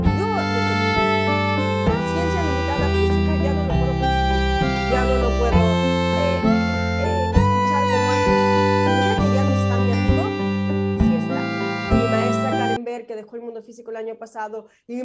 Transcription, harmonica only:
0.37 0.98 F5 medium
0.96 1.30 E5 medium
1.28 1.57 D5 medium
1.57 1.85 C5 medium
1.89 3.06 B4 medium
4.02 4.64 G5 medium
4.63 4.93 F5 medium
4.92 5.24 E5 medium
5.22 5.51 D5 medium
5.51 6.39 C5 medium
6.44 7.07 F5 medium
7.05 7.32 A5 medium
7.33 7.96 B5 loud
7.96 8.28 A5 loud
8.28 8.89 A5 medium
8.88 9.18 G5 medium
9.19 9.83 D5 medium
11.31 11.92 F5 medium
11.90 12.55 E5 medium
12.53 12.77 G5 medium

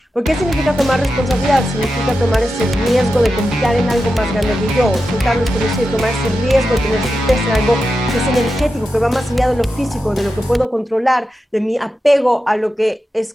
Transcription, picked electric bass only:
0.27 0.39 F#1 medium
0.40 0.52 F#1 medium
0.53 0.65 C#2 medium
0.66 0.90 F#1 medium
0.92 1.04 F#1 medium
1.04 1.17 B1 medium
1.18 1.30 F#1 medium
1.31 1.43 F#1 medium
1.44 1.56 F#1 loud
1.58 1.82 F#1 medium
1.84 2.08 C#2 loud
2.10 2.34 F#1 medium
2.62 2.73 F#1 medium
2.74 2.86 F#1 loud
2.87 2.99 F#1 medium
3.00 3.25 F#1 medium
3.26 3.38 F#2 loud
3.38 3.51 F#1 medium
3.51 3.63 D2 loud
3.64 3.76 F#1 medium
3.77 3.89 F#1 medium
3.90 4.03 F#1 medium
4.03 4.16 F#1 medium
4.17 4.29 E2 loud
4.30 4.42 F#1 medium
4.42 4.55 F#1 loud
4.55 4.67 F#1 medium
4.68 4.81 C#2 medium
4.81 5.06 F#1 medium
5.08 5.20 F#1 medium
5.21 5.33 B1 medium
5.34 5.46 F#1 medium
5.47 5.59 F#1 medium
5.60 5.72 F#1 medium
5.73 5.97 F#1 medium
6.00 6.24 C#2 loud
6.25 6.50 F#1 medium
6.51 6.75 A1 loud
6.77 6.89 D2 medium
6.90 7.03 F#1 loud
7.04 7.28 C#2 medium
7.29 7.54 A1 medium
7.55 7.80 C#2 loud
7.81 8.06 B1 medium
8.07 8.56 F#1 loud
8.59 8.72 F#1 medium
8.74 8.85 F#1 medium
8.87 8.98 F#1 medium
9.00 9.24 F#1 medium
9.25 9.37 F#1 medium
9.38 9.50 B1 medium
9.52 9.63 F#1 medium
9.64 9.88 A1 medium
9.90 10.14 F#1 medium
10.16 10.41 F#1 medium
10.43 10.55 F#1 medium
10.55 10.65 A1 medium

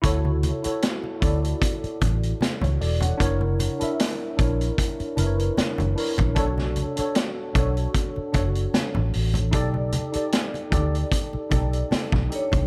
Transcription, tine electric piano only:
0.02 0.50 E4 loud
0.02 0.50 F#4 medium
0.02 0.51 A4 medium
0.02 0.51 C#5 loud
0.62 1.09 E4 medium
0.62 1.10 F#4 medium
0.62 1.11 A4 medium
0.62 1.11 C#5 medium
1.20 1.85 E4 medium
1.20 1.85 F#4 medium
1.20 1.86 A4 medium
1.24 1.87 D5 medium
2.62 2.80 F#4 soft
2.62 2.80 C#5 medium
2.81 3.01 A4 medium
2.81 3.01 D5 medium
3.02 3.20 C#5 soft
3.02 3.40 F#5 medium
3.18 3.66 D4 loud
3.18 3.67 E4 medium
3.18 3.67 A#4 medium
3.18 3.68 C#5 loud
3.79 4.26 D4 medium
3.79 4.27 E4 medium
3.79 4.27 A#4 medium
3.79 4.28 E5 medium
4.37 5.01 D4 medium
4.37 5.02 E4 medium
4.37 5.02 A#4 medium
4.37 5.03 C#5 medium
5.16 5.80 D4 medium
5.16 5.81 E4 medium
5.16 5.82 A#4 medium
5.20 5.26 B4 medium
5.26 5.86 C#5 medium
5.96 6.28 D4 medium
5.96 6.29 E4 medium
5.96 6.29 A#4 medium
6.00 6.30 C#5 medium
6.35 6.83 D4 loud
6.35 6.83 F#4 medium
6.35 6.84 A4 loud
6.35 6.85 C#5 loud
6.96 7.43 D4 medium
6.96 7.43 F#4 medium
6.96 7.44 A4 medium
6.96 7.45 C#5 medium
7.54 8.18 D4 medium
7.54 8.19 F#4 medium
7.54 8.19 A4 medium
7.54 8.20 C#5 medium
8.32 9.27 D4 medium
8.32 9.28 F#4 medium
8.32 9.29 A4 medium
8.32 9.29 C#5 medium
9.51 9.99 D#4 loud
9.51 10.00 G4 medium
9.51 10.01 A4 medium
9.51 10.01 D5 loud
10.12 10.59 D#4 medium
10.12 10.60 G4 medium
10.12 10.60 A4 medium
10.12 10.61 D5 medium
10.70 11.35 D#4 medium
10.70 11.35 G4 medium
10.70 11.36 A4 medium
10.70 11.37 D5 medium
11.50 12.14 D#4 medium
11.50 12.15 G4 medium
11.50 12.15 A4 medium
11.50 12.16 D5 medium
12.29 12.64 D4 medium
12.29 12.62 D#4 medium
12.29 12.62 G4 medium
12.29 12.63 A4 medium

